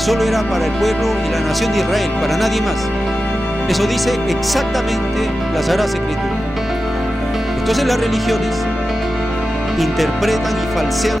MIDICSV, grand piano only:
0, 0, Header, 1, 2, 480
1, 0, Start_track
1, 0, Key_signature, 0, "minor"
1, 0, Tempo, 517241
1, 90, Time_signature, 4, 2, 24, 8
1, 10377, End_track
2, 0, Start_track
2, 0, Title_t, "Grand piano"
2, 0, Program_c, 0, 0
2, 0, Control_c, 0, 64, 127
2, 0, Note_on_c, 0, 55, 101
2, 0, Note_on_c, 0, 57, 73
2, 0, Note_on_c, 0, 60, 74
2, 0, Note_on_c, 0, 64, 95
2, 0, Note_on_c, 0, 67, 78
2, 86, Note_off_c, 0, 67, 0
2, 86, Note_on_c, 0, 67, 79
2, 202, Note_off_c, 0, 67, 0
2, 208, Note_off_c, 0, 57, 0
2, 208, Note_on_c, 0, 57, 76
2, 323, Note_off_c, 0, 57, 0
2, 325, Note_off_c, 0, 55, 0
2, 325, Note_on_c, 0, 55, 81
2, 442, Note_off_c, 0, 55, 0
2, 447, Note_off_c, 0, 60, 0
2, 447, Note_on_c, 0, 60, 74
2, 563, Note_off_c, 0, 60, 0
2, 565, Note_on_c, 0, 55, 104
2, 636, Note_off_c, 0, 55, 0
2, 688, Note_off_c, 0, 64, 0
2, 688, Note_on_c, 0, 64, 107
2, 803, Note_off_c, 0, 64, 0
2, 808, Note_on_c, 0, 67, 79
2, 923, Note_off_c, 0, 67, 0
2, 926, Note_on_c, 0, 57, 83
2, 1042, Note_off_c, 0, 57, 0
2, 1047, Note_on_c, 0, 55, 83
2, 1163, Note_off_c, 0, 55, 0
2, 1169, Note_on_c, 0, 60, 76
2, 1283, Note_off_c, 0, 60, 0
2, 1287, Note_on_c, 0, 55, 105
2, 1357, Note_off_c, 0, 55, 0
2, 1405, Note_on_c, 0, 64, 108
2, 1522, Note_off_c, 0, 64, 0
2, 1525, Note_on_c, 0, 67, 84
2, 1640, Note_on_c, 0, 57, 81
2, 1642, Note_off_c, 0, 67, 0
2, 1759, Note_off_c, 0, 57, 0
2, 1762, Note_on_c, 0, 55, 76
2, 1880, Note_off_c, 0, 55, 0
2, 1885, Note_on_c, 0, 60, 77
2, 2001, Note_off_c, 0, 60, 0
2, 2002, Note_on_c, 0, 55, 100
2, 2075, Note_off_c, 0, 55, 0
2, 2120, Note_on_c, 0, 64, 100
2, 2239, Note_off_c, 0, 64, 0
2, 2244, Note_on_c, 0, 67, 88
2, 2361, Note_off_c, 0, 67, 0
2, 2367, Note_on_c, 0, 57, 70
2, 2483, Note_off_c, 0, 57, 0
2, 2486, Note_on_c, 0, 55, 81
2, 2602, Note_off_c, 0, 55, 0
2, 2606, Note_on_c, 0, 60, 76
2, 2722, Note_off_c, 0, 60, 0
2, 2727, Note_on_c, 0, 55, 100
2, 2797, Note_off_c, 0, 55, 0
2, 2846, Note_on_c, 0, 64, 108
2, 2962, Note_off_c, 0, 64, 0
2, 2966, Note_on_c, 0, 67, 87
2, 3082, Note_off_c, 0, 67, 0
2, 3089, Note_on_c, 0, 57, 74
2, 3203, Note_off_c, 0, 57, 0
2, 3207, Note_on_c, 0, 55, 76
2, 3323, Note_off_c, 0, 55, 0
2, 3329, Note_on_c, 0, 60, 81
2, 3444, Note_off_c, 0, 60, 0
2, 3448, Note_on_c, 0, 55, 104
2, 3518, Note_off_c, 0, 55, 0
2, 3568, Note_on_c, 0, 64, 97
2, 3683, Note_off_c, 0, 64, 0
2, 3689, Note_on_c, 0, 67, 73
2, 3804, Note_off_c, 0, 67, 0
2, 3811, Note_on_c, 0, 57, 73
2, 3925, Note_off_c, 0, 57, 0
2, 3931, Note_on_c, 0, 55, 85
2, 4045, Note_off_c, 0, 55, 0
2, 4051, Note_on_c, 0, 60, 72
2, 4165, Note_off_c, 0, 60, 0
2, 4169, Note_on_c, 0, 55, 109
2, 4238, Note_off_c, 0, 55, 0
2, 4293, Note_on_c, 0, 64, 96
2, 4405, Note_off_c, 0, 64, 0
2, 4413, Note_on_c, 0, 67, 78
2, 4526, Note_off_c, 0, 67, 0
2, 4533, Note_on_c, 0, 57, 79
2, 4645, Note_off_c, 0, 57, 0
2, 4656, Note_on_c, 0, 55, 72
2, 4767, Note_off_c, 0, 55, 0
2, 4774, Note_on_c, 0, 60, 75
2, 4886, Note_off_c, 0, 60, 0
2, 4893, Note_on_c, 0, 55, 98
2, 4960, Note_off_c, 0, 55, 0
2, 5013, Note_on_c, 0, 64, 97
2, 5126, Note_off_c, 0, 64, 0
2, 5131, Note_on_c, 0, 55, 109
2, 5199, Note_off_c, 0, 55, 0
2, 5251, Note_on_c, 0, 67, 71
2, 5355, Note_off_c, 0, 67, 0
2, 5369, Note_on_c, 0, 67, 85
2, 5438, Note_off_c, 0, 67, 0
2, 5490, Note_on_c, 0, 55, 72
2, 5598, Note_off_c, 0, 55, 0
2, 5612, Note_on_c, 0, 55, 70
2, 5715, Note_off_c, 0, 55, 0
2, 5729, Note_on_c, 0, 55, 98
2, 5843, Note_off_c, 0, 55, 0
2, 5851, Note_on_c, 0, 57, 81
2, 5862, Control_c, 0, 64, 0
2, 5964, Note_off_c, 0, 57, 0
2, 5972, Note_on_c, 0, 62, 68
2, 6015, Control_c, 0, 64, 127
2, 6085, Note_off_c, 0, 62, 0
2, 6091, Note_on_c, 0, 57, 105
2, 6159, Note_off_c, 0, 57, 0
2, 6211, Note_on_c, 0, 65, 101
2, 6325, Note_off_c, 0, 65, 0
2, 6333, Note_on_c, 0, 69, 75
2, 6445, Note_off_c, 0, 69, 0
2, 6451, Note_on_c, 0, 60, 80
2, 6565, Note_off_c, 0, 60, 0
2, 6572, Note_on_c, 0, 57, 71
2, 6685, Note_off_c, 0, 57, 0
2, 6691, Note_on_c, 0, 62, 75
2, 6805, Note_off_c, 0, 62, 0
2, 6810, Note_on_c, 0, 57, 106
2, 6878, Note_off_c, 0, 57, 0
2, 6937, Note_on_c, 0, 65, 98
2, 7048, Note_off_c, 0, 65, 0
2, 7058, Note_on_c, 0, 69, 75
2, 7168, Note_off_c, 0, 69, 0
2, 7174, Note_on_c, 0, 60, 81
2, 7286, Note_off_c, 0, 60, 0
2, 7297, Note_on_c, 0, 57, 80
2, 7408, Note_off_c, 0, 57, 0
2, 7419, Note_on_c, 0, 62, 76
2, 7529, Note_off_c, 0, 62, 0
2, 7538, Note_on_c, 0, 57, 101
2, 7603, Note_off_c, 0, 57, 0
2, 7653, Note_on_c, 0, 65, 99
2, 7766, Note_off_c, 0, 65, 0
2, 7775, Note_on_c, 0, 69, 85
2, 7887, Note_off_c, 0, 69, 0
2, 7895, Note_on_c, 0, 60, 71
2, 8007, Note_off_c, 0, 60, 0
2, 8013, Note_on_c, 0, 57, 84
2, 8126, Note_off_c, 0, 57, 0
2, 8131, Note_on_c, 0, 62, 71
2, 8245, Note_off_c, 0, 62, 0
2, 8249, Note_on_c, 0, 57, 100
2, 8318, Note_off_c, 0, 57, 0
2, 8371, Note_on_c, 0, 65, 112
2, 8484, Note_off_c, 0, 65, 0
2, 8494, Note_on_c, 0, 69, 74
2, 8606, Note_off_c, 0, 69, 0
2, 8614, Note_on_c, 0, 60, 78
2, 8726, Note_off_c, 0, 60, 0
2, 8738, Note_on_c, 0, 57, 90
2, 8848, Note_off_c, 0, 57, 0
2, 8859, Note_on_c, 0, 62, 75
2, 8969, Note_off_c, 0, 62, 0
2, 8980, Note_on_c, 0, 57, 105
2, 9044, Note_off_c, 0, 57, 0
2, 9094, Note_on_c, 0, 65, 105
2, 9206, Note_off_c, 0, 65, 0
2, 9214, Note_on_c, 0, 69, 84
2, 9326, Note_off_c, 0, 69, 0
2, 9332, Note_on_c, 0, 60, 82
2, 9445, Note_off_c, 0, 60, 0
2, 9457, Note_on_c, 0, 57, 76
2, 9567, Note_off_c, 0, 57, 0
2, 9576, Note_on_c, 0, 62, 75
2, 9687, Note_off_c, 0, 62, 0
2, 9697, Note_on_c, 0, 57, 104
2, 9762, Note_off_c, 0, 57, 0
2, 9819, Note_on_c, 0, 65, 100
2, 9929, Note_off_c, 0, 65, 0
2, 9939, Note_on_c, 0, 69, 82
2, 10048, Note_off_c, 0, 69, 0
2, 10057, Note_on_c, 0, 60, 78
2, 10168, Note_off_c, 0, 60, 0
2, 10175, Note_on_c, 0, 57, 84
2, 10287, Note_off_c, 0, 57, 0
2, 10297, Note_on_c, 0, 62, 77
2, 10377, Note_off_c, 0, 62, 0
2, 10377, End_track
0, 0, End_of_file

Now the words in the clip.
solo era para el pueblo y la nación de Israel, para nadie más. Eso dice exactamente la Sagrada Escritura. Entonces las religiones interpretan y falsean